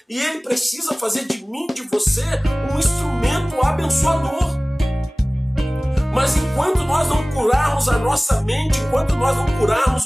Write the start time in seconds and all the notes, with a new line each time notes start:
0.52 snare
0.91 snare
1.15 snare
1.30 snare
1.69 snare
1.93 snare
2.07 G#1, kick, crash
2.45 D#4 G4 C5, kick, closed hi-hat, tambourine
2.49 C#4
2.70 G1, closed hi-hat
2.85 G#1 F4, kick, cross-stick, closed hi-hat
3.23 G#1 D#4 G4 C5, kick, closed hi-hat, tambourine, high woodblock
3.48 D#4, muted clean electric guitar stroke, closed hi-hat
3.63 D#2 C#4, kick, closed hi-hat
4.01 C#2 D#4 G4 C#5, kick, open hi-hat, tambourine
4.26 closed hi-hat, high woodblock
4.41 C#2, kick, cross-stick, closed hi-hat
4.79 A#1 D#4 G4 C#5, kick, closed hi-hat, tambourine
5.04 closed hi-hat
5.19 C2, kick, closed hi-hat
5.55 C#4 D#4, kick, closed hi-hat, tambourine
5.59 C4 A#4 C5
5.83 C#2, closed hi-hat
5.97 C2 D#4, kick, cross-stick, closed hi-hat
6.36 C2 D#4 A#4 C5, kick, closed hi-hat, tambourine, high woodblock
6.59 muted clean electric guitar stroke, closed hi-hat
6.75 F1 F4, kick, closed hi-hat
7.13 G1 D#4 G#4 C5, kick, open hi-hat, tambourine
7.38 closed hi-hat, high woodblock
7.53 G#1, kick, cross-stick, closed hi-hat
7.91 D#4 G#4 C5, kick, closed hi-hat, tambourine
8.16 closed hi-hat
8.31 G#1, kick, closed hi-hat
8.70 C#4 D#4 G4 C5, kick, open hi-hat, tambourine
8.95 G1, closed hi-hat
9.09 G#1 F4, kick, cross-stick, closed hi-hat
9.47 G#1 D#4 G4 C5, kick, closed hi-hat, tambourine, high woodblock
9.70 muted clean electric guitar stroke, closed hi-hat
9.76 D#4
9.87 D#2, kick, closed hi-hat
9.91 C#4